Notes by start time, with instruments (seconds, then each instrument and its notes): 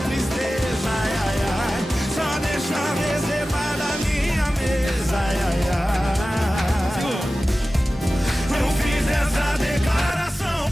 Already playing: tine electric piano F3 G#3 C4 D4 G4 A#4, analog synth pad G#3 A#3 F4 A#4, supersaw synth C4 F4 G#4 D5 G#5, riser
0.08 tine electric piano F3 G#3 C4 D4 A#4
0.20 snare, closed hi-hat
0.39 tine electric piano F3 G#3 C4 D4, supersaw synth C4 F4 G#4 D5 G#5, snare, closed hi-hat
0.43 tine electric piano G4
0.61 tine electric piano F3 G3 C4 D#4 G4, analog synth pad G3 A#3 D#4 A#4, supersaw synth C4 F4 G4 D#5 G5, snare, closed hi-hat
0.73 snare
0.84 snare, closed hi-hat
0.93 tine electric piano F3 G3 C4 D#4 A#4, snare
1.04 tine electric piano F3 G3 C4 D#4 G4, supersaw synth C4 F4 G4 D#5 G5, snare, closed hi-hat
1.16 snare, closed hi-hat
1.21 closed hi-hat
1.26 snare, closed hi-hat
1.30 closed hi-hat
1.33 tine electric piano F3 G3 C4, snare, closed hi-hat
1.37 tine electric piano D#4 A#4
1.46 tine electric piano F3 G3 C4 D#4 G4, supersaw synth C4 F4 G4 D#5 G5, snare, closed hi-hat
1.58 snare
1.69 snare, closed hi-hat
1.78 tine electric piano F3 G3 C4 D#4 A#4, snare
1.89 tine electric piano F3 G3 C4 D#4 G4, supersaw synth C4 F4 G4 D#5 G5, snare, closed hi-hat
2.01 snare
2.11 snare, closed hi-hat
2.21 tine electric piano F3 G3 C4 D#4 A#4, snare
2.32 tine electric piano F3 G#3 C4 D#4 G4, analog synth pad G#3 C4 G4 C5, supersaw synth C4 F4 G#4 D#5 G#5, snare, closed hi-hat
2.43 snare
2.53 tine electric piano F3 G#3 C4 D#4 G4, supersaw synth C4 F4 G#4 D#5 G#5, snare, closed hi-hat
2.64 snare
2.74 tine electric piano F3 G#3 C4 D#4 G4, supersaw synth C4 F4 G#4 D#5 G#5, snare, closed hi-hat
2.86 snare, closed hi-hat
2.91 closed hi-hat
2.95 tine electric piano F3 G#3 C4 D#4 G4, supersaw synth C4 F4 G#4 D#5 G#5, snare, closed hi-hat
3.00 closed hi-hat
3.03 snare, closed hi-hat
3.18 supersaw synth C4 F4 G#4 D#5 G#5, reverse cymbal
3.39 supersaw synth C4 F4 G#4 D#5 G#5
3.60 supersaw synth C4 F4 G#4 D#5 G#5
3.81 supersaw synth C4 F4 G#4 D#5 G#5
4.03 808-style bass F1, analog synth pad D#3 F3 G#3 C4 F4, supersaw synth G#4 G#5, kick, closed hi-hat, crash
4.24 closed hi-hat
4.35 kick
4.45 closed hi-hat
4.67 808-style bass A#1, supersaw synth C4 F4 G#4 D#5 G#5, closed hi-hat
4.88 clap, closed hi-hat
5.09 closed hi-hat
5.20 808-style bass G#1, cross-stick
5.30 closed hi-hat
5.41 supersaw synth C4 F4 G#4 D#5 A#5, closed hi-hat
5.52 supersaw synth C4 F4 G#4 D#5 A#5, closed hi-hat
5.73 808-style bass A#1, analog synth pad D3 G#3 A#3, supersaw synth A#3 F4 D5, kick, closed hi-hat
5.94 clap, closed hi-hat
6.16 closed hi-hat
6.37 808-style bass D2, supersaw synth A#3 F4 G#4 D5 G#5, closed hi-hat
6.58 clap, closed hi-hat
6.69 cross-stick
6.79 closed hi-hat
7.01 closed hi-hat
7.11 supersaw synth A#3 F4 G#4 D5 A#5, closed hi-hat
7.22 supersaw synth A#3 F4 G#4 D5 A#5, closed hi-hat
7.43 808-style bass D#1, analog synth pad D#3 D5 G5, supersaw synth A#3 D#4 G4 D5 G5, kick, closed hi-hat
7.64 closed hi-hat
7.75 kick
7.86 closed hi-hat
8.07 808-style bass G1, supersaw synth A#3 D#4 G4 D5 G5, closed hi-hat
8.28 clap, closed hi-hat
8.50 closed hi-hat
8.60 808-style bass G1, cross-stick
8.71 closed hi-hat
8.82 supersaw synth A#3 D#4 G4 D5 A#5, closed hi-hat
8.92 supersaw synth A#3 D#4 G4 D5 A#5, closed hi-hat
9.13 808-style bass G#1, analog synth pad G#3 C4, kick, closed hi-hat
9.35 clap, closed hi-hat
9.56 closed hi-hat
9.77 808-style bass C2, supersaw synth C4 G4 G#4 D#5 G5, closed hi-hat
9.99 clap, closed hi-hat